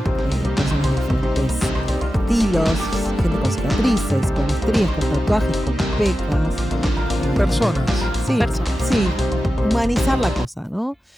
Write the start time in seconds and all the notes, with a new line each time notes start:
Already playing: C4
0.05 C2 C3 G3 C4 D#4 G4 C5, kick, closed hi-hat
0.19 A#1 C4, snare, closed hi-hat
0.31 C2 C4, open hi-hat
0.45 C2 C3 A#3 C4 D#4 G4 C5, closed hi-hat
0.58 C2 C4, kick, snare, clap, closed hi-hat
0.71 C2 C5, closed hi-hat
0.84 C2 C3 C4 D#4 G4 C5, open hi-hat
0.97 C2 F4, closed hi-hat
1.10 C2 C4, kick, closed hi-hat
1.23 A#1 C3 C4 D#4 G4 C5, closed hi-hat
1.36 C2 C4, open hi-hat
1.49 C2 A#3, closed hi-hat
1.62 C2 C3 C4 D#4 G4 C5, kick, snare, clap, closed hi-hat
1.75 C2 C3 C4 D#4 G4 C5 D#5, closed hi-hat
1.88 C2 C4 D#4 G4 D5, open hi-hat
2.01 C2 F4, closed hi-hat
2.14 G1 G2 G3 A3 A#3 D4 G4 A4, kick, closed hi-hat
2.27 F1 G3, closed hi-hat
2.40 G1 G3, open hi-hat
2.53 G1 G2 F3 A#3 D4 G4 A4, closed hi-hat
2.66 G1 G3, kick, snare, clap, closed hi-hat
2.79 G1 G4, closed hi-hat
2.92 G1 G2 G3 A#3 D4 G4 A4, open hi-hat
3.05 G1 C4, closed hi-hat
3.18 G1 G3, kick, closed hi-hat
3.32 G1 G2 G3 A#3 D4 G4 A4, closed hi-hat
3.45 G2 G3, open hi-hat
3.58 G1 F3, closed hi-hat
3.71 G1 G2 G3 A#3 D4 G4 A4, kick, snare, clap, closed hi-hat
3.84 G1 G4, closed hi-hat
3.97 G1 G3, open hi-hat
4.10 G2 C4, closed hi-hat
4.23 C2 C3 C4 D#4 G4 C5, kick, closed hi-hat
4.36 A#1 C4, snare, closed hi-hat
4.49 C2 C4, open hi-hat
4.62 C2 C3 A#3 C4 D#4 G4 C5, closed hi-hat
4.75 C2 C4, kick, snare, clap, closed hi-hat
4.88 C2 C5, closed hi-hat
5.01 C2 C3 C4 D#4 G4 C5, open hi-hat
5.14 C2 F4, closed hi-hat
5.27 C2 C4, kick, closed hi-hat
5.40 C2 C3 C4 D#4 G4 C5, closed hi-hat
5.53 G1 C4, open hi-hat
5.66 C2 A#3, closed hi-hat
5.79 C2 C3 C4 D#4 G4 A#4, kick, snare, clap, closed hi-hat
5.92 C2 C5, closed hi-hat
6.06 C2 C4, open hi-hat
6.19 G1 F4, closed hi-hat
6.32 A#1 A#2 D3 F3 A#3 C4 D4 F4 A#4, kick, closed hi-hat
6.45 F1 A#3, closed hi-hat
6.58 A#1 A#3, open hi-hat
6.71 A#1 A#2 A3 C4 D4 F4 A#4, closed hi-hat
6.84 A#1 A#3, kick, snare, clap, closed hi-hat
6.97 A#1 A#4, closed hi-hat
7.10 A#1 A#2 A#3 C4 D4 F4 A#4, open hi-hat
7.23 A#1 D4, closed hi-hat
7.36 A#1 A#3, kick, closed hi-hat
7.49 A#1 A#2 A#3 C4 D4 F4 A#4, closed hi-hat
7.62 A#2 A#3, open hi-hat
7.75 A#1 A3, closed hi-hat
7.88 A#1 A#2 A#3 C4 D4 F4 G4, kick, snare, clap, closed hi-hat
8.01 A#1 A#4, closed hi-hat
8.14 A#1 A#3, open hi-hat
8.27 A#2 D4, closed hi-hat
8.40 C2 C3 G3 C4 D#4 G4 C5, kick, closed hi-hat
8.53 A#1 C4, snare, closed hi-hat
8.66 C2 C4, clap, open hi-hat
8.79 C2 C3 A#3 C4 D#4 G4 C5, closed hi-hat
8.93 C2 C4, kick, snare, clap, closed hi-hat
9.06 C2 C5, closed hi-hat
9.18 C2 C3 C4 D#4 G4 C5, open hi-hat
9.32 C2 F4, closed hi-hat
9.45 C2 C4, kick, closed hi-hat
9.58 C2 C3 C4 D#4 G4 C5, closed hi-hat
9.71 C2 C4, open hi-hat
9.84 G1 A#3, closed hi-hat
9.97 A#1 C3 C4 D#4 G4 C5, kick, snare, clap, closed hi-hat
10.10 C2 C3 C4 D#4 G4 C5 D#5, closed hi-hat
10.23 C2 C4 D#4 G4 D5, snare, open hi-hat
10.36 C2 F4, snare, open hi-hat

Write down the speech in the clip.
eh, personas de diferentes eh, estilos, gente con cicatrices, con estrías, con tatuajes, con pecas. Eh, personas. Sí, personas. Sí, humanizar la cosa, ¿no?